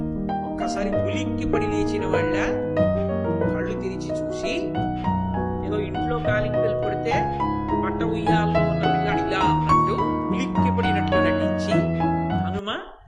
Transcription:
Already playing: D#2 D#4 D#5
0.00 A#3
0.16 G3
0.29 G5
0.47 D#4
0.60 A#3 F5
0.77 G3 D5
0.93 G2 D#5
1.10 D#4
1.26 A#3
1.41 D#3
1.53 G#4
1.71 D#4
1.85 A#3
1.99 D#3 A#4
2.14 G#2 B4
2.32 D#4
2.47 B3
2.63 D#3
2.77 F#2 D#5
2.95 G4
3.09 A#3 C#5
3.24 E3 A#4
3.41 B1 B4
3.60 F#4
3.77 B3
3.95 D#3
4.09 D#5
4.30 F#4
4.43 B3 E5
4.62 D#3
4.75 B1 F#5
5.04 F#2 A#5
5.34 B3 F#4 G#5
5.67 D#3
5.94 D#2 F#5
6.25 B2 D#5
6.54 B3 F#4 D#5
6.83 D#3 F#5
7.11 C#2 G#5
7.40 G#2 B5
7.68 G#3 E4 A#5
8.01 E3
8.27 E2 G#5
8.55 C#3 E5
8.83 C#4 G#4 F#5
9.12 E3 G#5
9.41 D#2 A#5
9.69 A#2 C#6
9.98 A#3 D#4 B5
10.30 F#3
10.55 F#2 A#5
10.83 D#3 F#5
11.12 A#3 D#4 C#5
11.41 F#3 D#5
11.71 E2 E5
12.00 C#4 E4 G#5
12.30 F#2 F#5

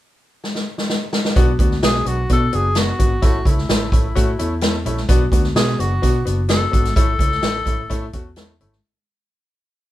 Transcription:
0.44 snare
0.55 snare
0.78 snare
0.90 snare
1.13 snare
1.25 snare
1.36 B1 B3 D4 F#4, kick, closed hi-hat
1.59 D2 B3 D4 F#4, kick, closed hi-hat
1.71 snare
1.83 B1 B3 D4 F#4 G#4, snare, closed hi-hat
1.94 snare
2.06 B1 B3 D4 F#4, closed hi-hat
2.29 B2 B3 D4 F#4 A4, kick, closed hi-hat
2.53 F#1 B3 D4 F#4 G#4, closed hi-hat
2.75 B3 D4 F#4, snare, closed hi-hat
2.99 G#1 B3 D4 F#4, kick, closed hi-hat
3.22 A1 A3 C#4 E4 F#4, kick, closed hi-hat
3.45 C#2 A3 C#4 E4, kick, closed hi-hat
3.58 snare
3.69 A1 A3 C#4 E4, snare, closed hi-hat
3.92 A1 A3 C#4 E4, kick, closed hi-hat
4.15 A2 A3 C#4 F#4, kick, closed hi-hat
4.39 E2 A3 C#4 E4, closed hi-hat
4.61 A3 C#4 E4, snare, closed hi-hat
4.86 A#1 A3 C#4 E4, closed hi-hat
4.97 snare
5.09 B1 B3 D4 F#4, kick, closed hi-hat
5.32 D2 B3 D4 F#4, kick, closed hi-hat
5.44 snare
5.55 B2 B3 D4 F#4 G#4, snare, closed hi-hat
5.67 snare
5.79 F#1 B3 D4 F#4, closed hi-hat
6.02 B2 B3 D4 F#4, kick, closed hi-hat
6.25 F#1 B3 D4 F#4, closed hi-hat
6.49 B3 D4 F#4 A4, snare, closed hi-hat
6.72 G#1 B3 D4 F#4, kick, closed hi-hat
6.85 snare, closed hi-hat
6.96 A1 A3 C#4 E4 A4, kick, closed hi-hat
7.19 C#2 A3 C#4 E4, kick, closed hi-hat
7.31 snare
7.43 A1 A3 C#4 E4, snare, closed hi-hat
7.66 A1 A3 C#4 E4, kick, closed hi-hat
7.90 A2 A3 C#4 E4, kick, closed hi-hat
8.13 E2 A3 C#4 F#4, kick, closed hi-hat
8.36 A3 C#4 E4, snare, closed hi-hat
8.60 G#1 A3 C#4 E4, closed hi-hat
8.72 snare

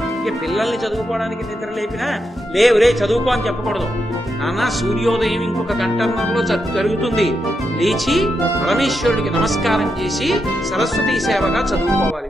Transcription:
0.00 C2 E4 C5 C6
0.14 E3 A#3 C4
0.29 E3 A#3 C4 D4 A#4 A#5
0.45 G1 C4 A4 A5, concert bass drum, snare
0.62 E3 A#3 C4
0.77 E3 A#3 C4 G4 G5
0.93 F2 A3 F4 F5, concert bass drum, snare
1.09 F3 A3 C4
1.24 F3 A3 C4
1.41 C2, concert bass drum, snare
1.56 F3 A3 C4
1.72 F3 A3 C4, snare
1.88 F2, concert bass drum, snare
2.04 F3 A3 C4
2.19 F3 A3 C4
2.36 C2 F3 F5 F6, concert bass drum, snare
2.51 F3 A3 C4
2.67 E3 F3 A3 C4 E5 E6
2.83 A2 D3 F4 C5 D5 D6, concert bass drum, snare, crash
3.00 F3 C4 F4
3.14 C3 F3 C4 F4 C5 C6
3.29 A2 D3 D5 D6, concert bass drum, snare
3.46 F3 C4 F4
3.62 C3 F3 C4 F4 C5 C6, snare
3.76 A2 F4 A4 C5 A5, concert bass drum, snare
3.94 F3 C4 F4
4.09 A#2 F3 C4 F4 A#4 A#5, snare
4.25 A2 C3 F4 C5 C6, concert bass drum, snare
4.42 F3 C4 F4
4.57 D3 F3 C4 F4 D5 D6, snare
4.74 A#2 F4 A#4, concert bass drum, snare
4.90 A#3 D4 F4
5.05 A2 F3 A#3 D4 F4 A4 A5
5.21 F2 A#2 F4 A#4 A#5, concert bass drum, snare
5.37 A#3 D4 F4
5.53 C3 F3 A#3 D4 F4 C5 C6, snare
5.69 A#2 F4 A#4 A#5, concert bass drum, snare
5.85 A#3 D4 F4
6.01 F3 A#3 D4 F4, snare
6.16 F2 G3 G5 G6, concert bass drum, snare
6.33 A#3 D4 F4
6.48 F3 A#3 D4 F4 F5 F6, snare
6.64 E2 E3 G4 A#4 E5 E6, concert bass drum, snare, crash
6.80 A#3 D4 G4
6.96 D3 G3 A#3 D4 G4 D5 D6
7.11 E2 E3 G4 A#4 E5 E6, concert bass drum, snare
7.27 A#3 D4 G4
7.42 D3 G3 A#3 D4 G4 D5 D6, snare
7.58 A1 C3 A4 C5 C6, concert bass drum, snare
7.75 A3 C4 E4
7.90 D3 E3 A3 C4 E4 D5 D6, snare
8.07 E2 E3 A4 C5 E5 E6, concert bass drum, snare
8.22 A3 C4 E4
8.38 E3 F3 A3 C4 E4 F5 F6, snare
8.54 D2 A4 C5, concert bass drum, snare
8.70 A3 C4 D4
8.85 C3 D3 A3 C4 D4 C5 C6
9.00 A1 D3 A4 C5 D5 D6, concert bass drum, snare
9.18 A3 C4 D4
9.32 D3 E3 A3 C4 D4 E5 E6, snare
9.48 G2 D3 G4 A#4 D5 D6, concert bass drum, snare
9.65 G3 A#3 D4
9.80 D3 G3 A#3 D4
9.97 D2, concert bass drum, snare
10.13 G3 A#3 D4
10.27 A#2 D3 G3 A#3 D4 A#4 A#5
10.44 C2 C3 E4 C5 C6, concert bass drum, snare, crash
10.60 G3 C4 E4
10.75 E3 G3 C4 E4 E5 E6
10.92 G1 A3 A5 A6, concert bass drum, snare
11.07 G3 C4 E4
11.23 E3 G3 C4 E4 G5 G6, snare
11.39 C2 E3 E4 C5 E5 E6, concert bass drum, snare
11.54 G3 C4 E4
11.70 E3 F3 G3 C4 E4 F5 F6, snare
11.86 G1 G3 E4 C5 G5 G6, concert bass drum, snare
12.02 G3 C4 E4

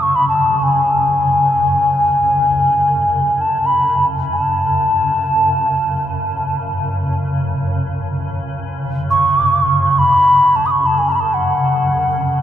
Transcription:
Already playing: F#2 C#3
0.02 C#6
0.15 B5
0.29 A5
0.63 G#5
1.03 F#2 C#3
3.41 A5
3.66 B5
4.32 A5
9.10 C#6
9.91 C#6
9.99 B5
10.56 A5
10.66 D#6
10.71 C#6
10.86 A5
10.98 G#5
11.09 A5 B5
11.14 B5
11.20 A5
11.34 F#5

